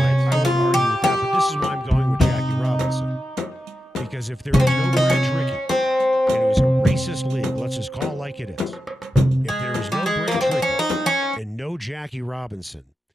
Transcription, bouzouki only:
0, 0, Header, 1, 2, 480
1, 0, Start_track
1, 0, Tempo, 579710
1, 1825, Time_signature, 4, 2, 24, 8
1, 9434, End_track
2, 0, Start_track
2, 0, Title_t, "Bouzouki"
2, 0, Program_c, 0, 25
2, 0, Note_on_c, 0, 61, 89
2, 263, Note_on_c, 0, 63, 82
2, 275, Note_off_c, 0, 61, 0
2, 367, Note_off_c, 0, 63, 0
2, 370, Note_on_c, 0, 65, 88
2, 608, Note_off_c, 0, 65, 0
2, 611, Note_on_c, 0, 67, 105
2, 849, Note_off_c, 0, 67, 0
2, 859, Note_on_c, 0, 67, 105
2, 1827, Note_off_c, 0, 67, 0
2, 1830, Note_on_c, 0, 63, 78
2, 2756, Note_off_c, 0, 63, 0
2, 3759, Note_on_c, 0, 61, 84
2, 3803, Note_off_c, 0, 61, 0
2, 3806, Note_on_c, 0, 60, 86
2, 3862, Note_off_c, 0, 60, 0
2, 3865, Note_on_c, 0, 61, 91
2, 4081, Note_on_c, 0, 65, 63
2, 4092, Note_off_c, 0, 61, 0
2, 4109, Note_off_c, 0, 65, 0
2, 4112, Note_on_c, 0, 63, 97
2, 4220, Note_on_c, 0, 61, 91
2, 4234, Note_off_c, 0, 63, 0
2, 4672, Note_off_c, 0, 61, 0
2, 4714, Note_on_c, 0, 60, 86
2, 7079, Note_off_c, 0, 60, 0
2, 7853, Note_on_c, 0, 56, 75
2, 8177, Note_off_c, 0, 56, 0
2, 8212, Note_on_c, 0, 55, 79
2, 8313, Note_off_c, 0, 55, 0
2, 8329, Note_on_c, 0, 56, 78
2, 8492, Note_off_c, 0, 56, 0
2, 8509, Note_on_c, 0, 58, 78
2, 8605, Note_off_c, 0, 58, 0
2, 8617, Note_on_c, 0, 60, 74
2, 8690, Note_off_c, 0, 60, 0
2, 8705, Note_on_c, 0, 60, 79
2, 8781, Note_off_c, 0, 60, 0
2, 8796, Note_on_c, 0, 61, 84
2, 8923, Note_off_c, 0, 61, 0
2, 8934, Note_on_c, 0, 63, 88
2, 9159, Note_on_c, 0, 61, 93
2, 9168, Note_off_c, 0, 63, 0
2, 9434, Note_off_c, 0, 61, 0
2, 9434, End_track
0, 0, End_of_file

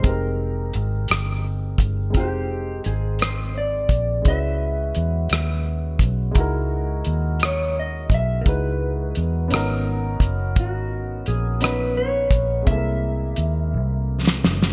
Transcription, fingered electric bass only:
0, 0, Header, 1, 2, 480
1, 0, Start_track
1, 0, Tempo, 701754
1, 27, Time_signature, 6, 3, 24, 8
1, 10070, End_track
2, 0, Start_track
2, 0, Title_t, "Fingered electric bass"
2, 0, Program_c, 0, 33
2, 34, Note_on_c, 0, 29, 92
2, 483, Note_off_c, 0, 29, 0
2, 514, Note_on_c, 0, 32, 82
2, 727, Note_off_c, 0, 32, 0
2, 754, Note_on_c, 0, 31, 78
2, 1203, Note_off_c, 0, 31, 0
2, 1225, Note_on_c, 0, 31, 86
2, 1472, Note_off_c, 0, 31, 0
2, 1472, Note_on_c, 0, 29, 89
2, 1922, Note_off_c, 0, 29, 0
2, 1956, Note_on_c, 0, 32, 82
2, 2644, Note_off_c, 0, 32, 0
2, 2667, Note_on_c, 0, 34, 81
2, 2883, Note_off_c, 0, 34, 0
2, 2914, Note_on_c, 0, 37, 73
2, 3363, Note_off_c, 0, 37, 0
2, 3396, Note_on_c, 0, 40, 90
2, 3608, Note_off_c, 0, 40, 0
2, 3633, Note_on_c, 0, 39, 72
2, 4104, Note_on_c, 0, 35, 76
2, 4115, Note_off_c, 0, 39, 0
2, 4321, Note_off_c, 0, 35, 0
2, 4351, Note_on_c, 0, 37, 86
2, 4801, Note_off_c, 0, 37, 0
2, 4833, Note_on_c, 0, 39, 84
2, 5540, Note_on_c, 0, 35, 68
2, 5551, Note_off_c, 0, 39, 0
2, 5759, Note_off_c, 0, 35, 0
2, 5791, Note_on_c, 0, 37, 80
2, 6241, Note_off_c, 0, 37, 0
2, 6274, Note_on_c, 0, 40, 83
2, 6512, Note_on_c, 0, 32, 97
2, 6522, Note_off_c, 0, 40, 0
2, 6962, Note_off_c, 0, 32, 0
2, 6982, Note_on_c, 0, 30, 74
2, 7229, Note_off_c, 0, 30, 0
2, 7229, Note_on_c, 0, 32, 91
2, 7681, Note_off_c, 0, 32, 0
2, 7714, Note_on_c, 0, 34, 73
2, 8403, Note_off_c, 0, 34, 0
2, 8423, Note_on_c, 0, 34, 80
2, 8641, Note_off_c, 0, 34, 0
2, 8668, Note_on_c, 0, 36, 87
2, 9120, Note_off_c, 0, 36, 0
2, 9151, Note_on_c, 0, 39, 91
2, 9396, Note_on_c, 0, 36, 81
2, 9406, Note_off_c, 0, 39, 0
2, 9875, Note_on_c, 0, 30, 75
2, 9885, Note_off_c, 0, 36, 0
2, 10070, Note_off_c, 0, 30, 0
2, 10070, End_track
0, 0, End_of_file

